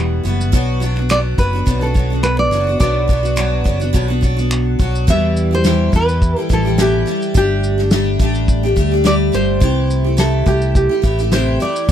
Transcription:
Already playing: E1 E3 G3 B3 F#4
0.23 F#1 E3 G3 B3 F#4, shaker
0.41 shaker
0.52 B1 B2 F#3 B3 D4 F#4, kick, shaker
0.80 F#3 B3 D4 F#4, shaker
0.96 B3 D4 F#4, finger snap
1.09 B2 F#3 B3 D4 F#4 D5, finger snap, shaker
1.38 F#1 F#3 B3 D4 F#4 B4, kick, shaker
1.53 B3 D4 F#4
1.66 B1 B2 F#3 B3 D4 F#4, kick, shaker
1.81 B3 D4 F#4 A4
1.94 F#3 B3 D4 F#4, kick, shaker
2.10 B3 D4 F#4
2.23 B4, finger snap, shaker
2.39 D5
2.51 F#1 F#3 B3 D4 F#4, shaker
2.67 B3 D4 F#4
2.80 B1 B2 F#3 B3 D4 F#4 D5, kick, shaker
3.08 F#3 B3 D4 F#4, kick, shaker
3.23 B3 D4 F#4, shaker
3.36 B2 F#3 B3 D4 F#4, finger snap, shaker
3.64 F#1 F#3 B3 D4 F#4, kick, shaker
3.80 B3 D4 F#4, shaker
3.93 B1 B2 F#3 B3 D4 F#4, kick, shaker
4.08 B3 D4 F#4
4.21 F#3 B3 D4 F#4, kick, shaker
4.37 B3 D4 F#4, shaker
4.51 finger snap, shaker
4.79 B1 F#3 B3 D4 F#4, kick, shaker
4.95 shaker
5.07 E2 B2 E3 G3 E4 G4 E5, kick, shaker
5.37 shaker
5.51 E3 G3 E4 G4 C5
5.64 E2 B2 E3 G3 E4 G4, snare, shaker
5.92 E2 E3 G3 E4 G4 B4, kick, shaker
6.08 shaker
6.22 kick, shaker
6.36 E3 G3 E4 G4
6.41 A4
6.49 A1 E3 G3 E4 G4, kick, shaker
6.53 A4
6.65 E3 G3 E4 G4
6.78 E2 B2 E3 G3 E4 G4, snare, shaker
7.06 E3 G3 E4 G4, shaker
7.22 shaker
7.34 G1 G3 A3 D4 G4, kick, shaker
7.64 shaker
7.78 A3 D4 G4, snare
7.91 G3 A3 D4 G4, snare, shaker
8.19 A1 G3 A3 D4 G4, kick, shaker
8.35 shaker
8.48 kick, shaker
8.63 A3 D4 G4
8.76 D2 G3 A3 D4 G4, kick, shaker
8.92 A3 D4 G4
9.04 G3 A3 D4 G4 D5, snare, shaker
9.32 G1 G3 A3 D4 G4 C5, shaker
9.60 C2 C3 E3 A3 E4 G4, kick, shaker
9.90 shaker
10.04 A3 E4 G4
10.17 C3 E3 A3 E4 G4 A4, snare, shaker
10.46 C2 E3 A3 E4 G4, kick, shaker
10.62 shaker
10.75 G4, kick, shaker
10.89 A3 E4 G4
11.02 A1 E3 A3 E4 G4, kick, shaker
11.19 A3 E4 G4, shaker
11.32 C3 E3 A3 E4 G4 C5, snare, shaker
11.60 E3 A3 E4 G4 D5, shaker
11.76 shaker

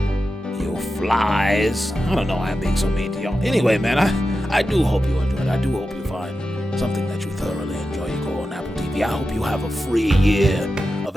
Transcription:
Already playing: G1
0.08 G3 B3 D4 G4
0.43 G3 B3 D4 G4
0.60 D2
0.76 G3 B3 D4 G4
0.94 G3 B3 D4 G4
1.10 G3 B3 D4 G4
1.27 G2 D3 G3 B3 D4 G4
1.62 G3 B3 D4 G4
1.95 E1 E2 B2 E3 G3 D4 G4
2.29 E3 G3 D4 G4
2.47 E3 G3 D4 G4
2.64 E1 E2 B2 E3 G3 D4 G4
2.81 E3 G3 D4 G4
3.15 E3 G3 D4 G4
3.32 B1
3.48 E3 G3 D4 G4
3.65 E3 G3 D4 G4
3.83 E3 G3 D4 G4
3.99 E2 B2 E3 G3 D4 G4
4.34 E3 G3 D4 G4
4.50 E3 G3 D4 G4
4.67 C2 C3 E3 G3 C4 G4
5.02 E3 G3 C4 G4
5.19 G3 C4 G4
5.36 C2 C3 E3 G3 C4 G4
5.53 G3 C4 G4
5.88 G3 C4 G4
6.05 G2
6.22 G3 C4 G4
6.38 E3 G3 C4 G4
6.56 G3 C4 G4
6.71 C3 E3 G3 C4 G4
7.05 E3 G3 C4 G4
7.40 D2 D3 A3 D4 G4
7.73 D3 A3 D4 G4
7.91 A3 D4 G4
8.07 D2 D3 A3 D4 G4
8.26 A3 D4 G4
8.59 A3 D4 G4
8.75 D2 D3 A3 D4 F#4
8.93 A3 D4 F#4
9.08 D3 A3 D4 F#4
9.26 A3 D4 F#4
9.43 D3 A3 D4 F#4
9.76 D3 A3 D4 F#4
10.11 G1 G2 D3 G3 B3 D4 G4, cajon bass, cajon slap
10.44 G1 G3 B3 D4 G4, cajon bass
10.60 G3 B3 D4 G4
10.77 G2 D3 G3 B3 D4 G4, cajon slap

